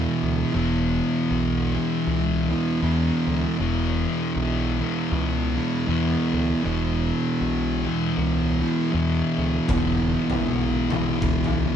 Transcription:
0.00 0.54 E2 medium
0.00 0.53 B2 medium
0.00 0.56 E3 medium
0.23 0.42 D2 medium
0.54 1.00 E1 loud
0.54 1.77 E2 medium
0.54 1.73 B2 medium
0.54 1.74 E3 loud
1.31 1.76 B1 medium
1.75 2.81 E2 medium
1.75 2.82 B2 medium
1.75 2.84 E3 medium
2.07 2.53 C#2 medium
2.49 2.81 E2 medium
2.49 2.81 B2 medium
2.49 2.83 E3 medium
2.82 3.59 E2 medium
2.82 3.09 E2 medium
2.82 3.57 B2 medium
2.82 3.61 E3 medium
3.27 3.46 D2 medium
3.59 4.05 E1 medium
3.59 4.83 E2 medium
3.59 4.78 B2 loud
3.59 4.80 E3 loud
4.36 4.82 B1 medium
4.80 5.88 E2 medium
4.80 5.87 B2 medium
4.80 5.90 E3 medium
5.12 5.58 C#2 medium
5.54 5.86 E2 medium
5.54 5.86 B2 medium
5.54 5.89 E3 medium
5.88 6.63 E2 medium
5.88 6.15 E2 medium
5.88 6.63 B2 medium
5.88 6.66 E3 medium
6.33 6.52 D2 medium
6.63 7.11 E1 loud
6.63 7.86 E2 medium
6.63 7.83 B2 medium
6.63 7.84 E3 loud
7.41 7.87 B1 medium
7.84 8.92 E2 medium
7.84 8.92 B2 medium
7.84 8.95 E3 medium
8.17 8.63 C#2 medium
8.60 8.91 E2 medium
8.60 8.91 B2 medium
8.60 8.94 E3 medium
8.92 9.69 E2 medium
8.92 9.21 E2 medium
8.92 9.68 B2 medium
8.92 9.71 E3 loud
9.38 9.57 D2 medium
9.68 10.15 E1 medium
9.68 10.92 E2 loud
9.68 10.89 B2 loud
9.68 10.90 E3 loud
9.68 kick loud
9.68 floor tom medium
10.30 floor tom loud
10.47 10.93 B1 medium
10.90 11.76 E2 medium
10.90 11.76 B2 medium
10.90 11.76 E3 medium
10.90 floor tom medium
11.22 11.68 C#2 medium
11.22 kick loud
11.44 floor tom medium
11.67 11.76 E2 medium
11.67 11.76 B2 medium
11.67 11.76 E3 medium

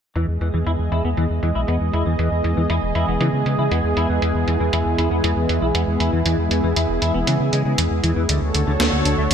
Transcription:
0.15 0.26 E2 loud
0.15 8.25 E3 medium
0.15 0.25 E3 medium
0.15 8.25 G#3 medium
0.15 8.25 B3 medium
0.15 8.25 G#4 medium
0.15 4.18 D#5 medium
0.15 closed hi-hat medium
0.28 0.38 E2 medium
0.41 0.51 E2 medium
0.41 0.47 E3 medium
0.41 closed hi-hat medium
0.54 0.64 E2 medium
0.54 0.58 E3 medium
0.66 0.77 E2 loud
0.66 0.70 E4 medium
0.66 closed hi-hat medium
0.79 0.89 E2 medium
0.92 1.02 E2 loud
0.92 1.01 E4 medium
0.92 closed hi-hat medium
1.05 1.15 E2 medium
1.05 1.08 B3 medium
1.17 1.28 E2 loud
1.17 1.24 E3 medium
1.17 closed hi-hat medium
1.30 1.40 E2 medium
1.43 1.53 E2 medium
1.43 1.49 E3 medium
1.43 closed hi-hat medium
1.55 1.66 B1 medium
1.55 1.59 E4 medium
1.68 1.78 E2 loud
1.68 1.74 B3 medium
1.68 closed hi-hat medium
1.81 1.91 E2 medium
1.93 2.04 E2 medium
1.93 2.03 E4 medium
1.93 closed hi-hat medium
2.06 2.16 E2 medium
2.06 2.13 E3 medium
2.19 2.29 E2 loud
2.19 2.28 E3 medium
2.19 closed hi-hat medium
2.32 2.42 E2 medium
2.44 2.55 E2 medium
2.44 2.51 E3 medium
2.44 closed hi-hat medium
2.57 2.67 E2 medium
2.57 2.61 E3 medium
2.70 2.80 E2 loud
2.70 2.74 E4 medium
2.70 closed hi-hat medium
2.83 2.93 E1 medium
2.95 3.05 E2 medium
2.95 3.05 E4 medium
2.95 closed hi-hat medium
3.08 3.18 E1 medium
3.08 3.12 B3 medium
3.21 3.31 C#3 loud
3.21 3.27 E3 medium
3.21 closed hi-hat medium
3.33 3.44 C#3 medium
3.46 3.56 C#3 medium
3.46 3.52 E3 medium
3.46 closed hi-hat medium
3.59 3.69 C#3 medium
3.59 3.63 E4 medium
3.71 3.82 E2 loud
3.71 3.78 B3 medium
3.71 closed hi-hat medium
3.84 3.94 E2 medium
3.97 4.07 E2 medium
3.97 4.06 E4 medium
3.97 closed hi-hat medium
4.10 4.20 E2 medium
4.10 4.16 E3 medium
4.22 4.32 E2 loud
4.22 4.32 E3 medium
4.22 8.25 E4 medium
4.22 closed hi-hat medium
4.35 4.45 E2 medium
4.48 4.58 E2 medium
4.48 4.54 E3 medium
4.48 closed hi-hat medium
4.60 4.71 E2 medium
4.60 4.64 E3 loud
4.73 4.83 E2 medium
4.73 4.77 E4 medium
4.73 closed hi-hat medium
4.86 4.96 E2 medium
4.98 5.09 E2 medium
4.98 5.08 E4 medium
4.98 closed hi-hat medium
5.11 5.21 E2 medium
5.11 5.15 B3 medium
5.24 5.34 E2 loud
5.24 5.30 E3 medium
5.24 closed hi-hat medium
5.37 5.47 E2 medium
5.49 5.60 E2 medium
5.49 5.56 E3 medium
5.49 closed hi-hat medium
5.62 5.72 B1 medium
5.62 5.66 E4 medium
5.75 5.85 E2 loud
5.75 5.81 B3 medium
5.75 closed hi-hat medium
5.88 5.98 E2 medium
6.00 6.10 E2 medium
6.00 6.10 E4 medium
6.00 closed hi-hat medium
6.13 6.23 E2 medium
6.13 6.19 E3 medium
6.26 6.36 E2 loud
6.26 6.35 E3 medium
6.26 closed hi-hat medium
6.38 6.49 E2 medium
6.51 6.61 E2 medium
6.51 6.57 E3 medium
6.51 closed hi-hat medium
6.64 6.74 E2 medium
6.64 6.68 E3 medium
6.76 6.87 E2 loud
6.76 6.80 E4 medium
6.76 closed hi-hat medium
6.89 6.99 E1 medium
7.02 7.12 E2 medium
7.02 7.11 E4 medium
7.02 closed hi-hat medium
7.14 7.25 E1 medium
7.14 7.18 B3 medium
7.27 7.38 C#3 loud
7.27 7.34 E3 medium
7.27 closed hi-hat medium
7.40 7.50 C#3 medium
7.53 7.63 C#3 medium
7.53 7.62 G#3 medium
7.53 closed hi-hat medium
7.65 7.76 C#3 medium
7.65 7.72 G#3 medium
7.78 7.88 E2 loud
7.78 7.82 E3 medium
7.78 closed hi-hat medium
7.91 8.01 E2 medium
8.03 8.14 E2 medium
8.03 8.10 E3 medium
8.03 closed hi-hat medium
8.16 8.27 E2 medium
8.16 8.23 E3 medium
8.29 8.39 D2 loud
8.29 9.34 D3 medium
8.29 8.39 D3 medium
8.29 9.34 A3 medium
8.29 9.34 F#4 medium
8.29 9.34 A4 medium
8.29 9.34 C#5 medium
8.29 closed hi-hat medium
8.42 8.52 D2 medium
8.55 8.65 D2 medium
8.55 8.61 D3 medium
8.55 closed hi-hat medium
8.67 8.78 D2 medium
8.67 8.71 D3 loud
8.80 8.90 D2 medium
8.80 8.84 D4 medium
8.80 snare loud
8.80 closed hi-hat medium
8.93 9.03 D2 medium
9.05 9.16 D2 loud
9.05 9.15 D4 medium
9.05 closed hi-hat medium
9.18 9.28 D2 medium
9.18 9.22 A3 medium

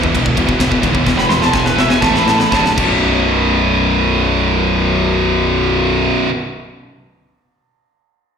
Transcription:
0.00 0.12 E2 loud
0.00 0.14 E2 medium
0.00 0.13 B2 loud
0.00 0.14 B2 loud
0.00 0.13 E3 loud
0.00 kick loud
0.15 0.32 E1 loud
0.15 0.35 E2 medium
0.15 0.35 B2 medium
0.15 0.37 E3 loud
0.15 kick medium
0.15 ride loud
0.26 kick medium
0.37 0.55 E1 medium
0.37 0.47 E2 medium
0.37 0.47 B2 loud
0.37 0.60 E3 loud
0.37 kick medium
0.37 ride medium
0.48 0.58 E2 medium
0.48 0.59 B2 medium
0.48 kick medium
0.60 0.78 E1 medium
0.60 0.70 E2 medium
0.60 0.70 B2 medium
0.60 0.83 E3 loud
0.60 kick medium
0.60 snare loud
0.60 ride loud
0.71 0.81 E2 medium
0.71 0.81 B2 medium
0.71 kick medium
0.82 1.01 D#2 medium
0.82 0.94 E2 medium
0.82 0.93 B2 medium
0.82 1.06 E3 loud
0.82 kick medium
0.82 ride medium
0.95 1.04 E2 medium
0.95 1.05 B2 medium
0.95 kick medium
1.06 1.25 E1 loud
1.06 1.16 E2 medium
1.06 1.16 B2 medium
1.06 1.30 E3 loud
1.06 kick medium
1.06 snare medium
1.17 1.28 E2 medium
1.17 1.28 B2 medium
1.17 1.29 B5 loud
1.17 snare medium
1.29 1.48 E1 loud
1.29 1.41 E2 medium
1.29 1.40 B2 medium
1.29 1.54 E3 loud
1.29 1.41 C6 loud
1.29 snare medium
1.42 1.52 E2 medium
1.42 1.53 B2 medium
1.42 1.53 A5 medium
1.42 snare medium
1.53 1.72 E1 medium
1.53 1.75 E2 medium
1.53 1.76 B2 medium
1.53 1.77 E3 loud
1.53 1.65 G#5 medium
1.53 kick medium
1.53 snare medium
1.65 1.77 B4 medium
1.65 snare medium
1.77 1.96 E1 loud
1.77 1.89 E2 medium
1.77 1.88 B2 medium
1.77 2.01 E3 loud
1.77 1.90 E5 loud
1.77 snare medium
1.89 2.01 E2 medium
1.89 2.02 B2 medium
1.89 2.01 G#5 medium
1.89 snare medium
2.01 2.21 A1 loud
2.01 2.25 A2 medium
2.01 2.26 E3 medium
2.01 2.26 A3 medium
2.01 2.13 A5 medium
2.01 kick medium
2.01 snare medium
2.14 2.26 B5 loud
2.14 snare medium
2.25 2.46 A1 medium
2.25 2.39 A2 medium
2.25 2.39 E3 medium
2.25 2.51 A3 loud
2.25 2.38 A5 loud
2.25 snare loud
2.38 2.52 A2 medium
2.38 2.52 E3 medium
2.38 2.51 B5 loud
2.38 snare medium
2.51 2.72 D1 loud
2.51 2.63 D2 loud
2.51 2.64 A2 loud
2.51 2.64 D3 loud
2.51 2.67 A5 loud
2.51 kick medium
2.51 snare medium
2.65 2.76 D2 medium
2.65 2.78 A2 medium
2.65 snare medium
2.77 6.08 B0 medium
2.77 6.27 B1 loud
2.77 6.29 F#2 loud
2.77 6.31 B2 loud
2.77 kick loud
2.77 crash medium

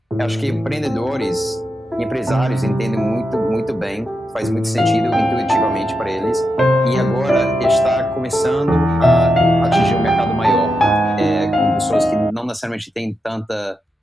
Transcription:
0.11 2.23 A2 soft
0.47 1.87 E3 soft
0.85 2.23 C4 soft
1.21 2.24 A4 soft
1.92 2.26 E4 soft
2.27 4.38 C3 soft
2.63 4.02 G3 soft
2.97 4.37 E4 soft
3.33 4.38 A4 soft
4.06 4.41 G4 soft
4.42 6.54 A2 soft
4.78 6.20 E3 soft
4.78 5.15 F5 medium
5.12 6.54 C4 soft
5.12 5.51 G5 medium
5.50 6.55 E4 soft
5.50 6.61 A5 medium
6.23 6.57 A4 soft
6.58 8.65 C3 soft
6.58 7.25 C5 medium
6.94 8.30 G3 soft
7.29 8.65 E4 soft
7.29 7.61 D5 medium
7.64 8.66 G4 soft
7.64 8.39 E5 medium
8.33 8.67 A4 soft
8.68 10.78 E2 medium
9.02 10.41 B2 medium
9.02 9.39 E5 medium
9.36 9.74 F5 medium
9.40 10.79 E3 soft
9.72 10.79 G3 soft
9.72 10.06 G5 medium
10.07 10.46 G5 medium
10.44 10.82 B3 soft
10.44 10.83 A5 medium
10.81 12.31 G#2 medium
10.81 11.58 G#5 medium
11.21 12.31 D#3 soft
11.53 11.94 F5 medium
11.58 12.31 C4 soft
11.92 12.31 D#4 soft
11.92 12.31 D#5 medium

